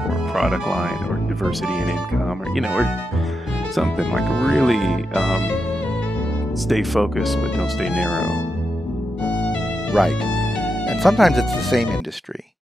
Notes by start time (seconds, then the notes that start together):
0.03 D#2 E2 E3 G#3 B3 G#4
0.08 E2 E5 G#5 B5
0.34 G#5 B5 D6
0.40 B1 B2 E3 G#3 B3 G#4
0.59 D5 G#5 B5 D6
0.75 E2 E3 G#3 B3 G#4
0.93 F#1 G1
1.01 G1
1.05 G#1 A1
1.09 A1 A2 E3 A3 C4 A4
1.44 E1 E2 E3 A3 C4 A4 C5 C6
1.61 D5 A5 D6
1.77 A1 A2 E3 A3 C4 A4
1.95 D5 D6
2.12 B1 B2 F#3 B3 D#4 A4
2.45 F#1 F#2 F#3 B3 D#4 A4 B4 B5
2.62 D#5 F#5 A5 D#6
2.79 B1 B2 F#3 B3 D#4 A4
2.98 D#5 D#6
3.12 E2 E3 B3 D4 G#4
3.46 B1 B2 E3 B3 D4 G#4 G#5
3.63 A4 A5
3.79 E2 E3 B3 D4 E4 G#4 E5
3.96 G1 G#4 G#5
4.00 F#1 G1
4.09 G#1 E3
4.13 A1 A2 A3 C4 A4 C5 E5 A5
4.46 E1 E2 E3 A3 C4 A4
4.81 A1 A2 E3 A3 C4 A4
5.13 A1 A2 E3 A3 C#4 E5
5.18 A4
5.48 E1 E2 E3 A3 C#4 A4 C#5
5.82 A1 A2 E3 A3 C#4 A4 B4
6.02 A4
6.14 D2 D3 F#3 B3 D4 A4
6.49 A1 A2 F#3 B3 D4 A4
6.82 D2 D3 F#3 B3 D4
6.86 A4
7.15 C#2 C#3 E3 A3 C#4
7.19 A4 C#5
7.49 C#2 C#3 E3 A3 C#4
7.53 A4 E5
7.83 C#2 C#3 E3 A3 C#4 G#5
7.87 A4
8.02 A5
8.16 E2 E3 A3 B3
8.21 A4
8.49 E2 E3 G#3 B3
8.54 G#4
8.83 B1 B2 E3 G#3 B3
8.87 G#4
9.18 A1 A2 E3 A3 C#4 F#5
9.22 A4
9.51 E1 E2 E3 A3 E5
9.56 A4
9.85 A1 A2 E3 A3 C#4 D5
9.89 A4
10.05 C#5
10.18 A1 A2 F#3 A3 D4 A4 A5
10.53 A1 A2 F#3 A3 D4 F#5
10.57 A4
10.86 A1 A2 F#3 A3 D4 E5
10.90 A4
11.04 D5
11.19 B1 B2 D#3 F#3 B3 F#5
11.23 F#4
11.52 F#1 F#2 D#3 F#3 B3 F#4 D#5
11.85 B1 B2 D#3 F#3 B3 B4
11.90 F#4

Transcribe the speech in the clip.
or a product line or diversity in income or, you know, or something like really um, stay focused, but don't stay narrow. right. And sometimes it's the same industry.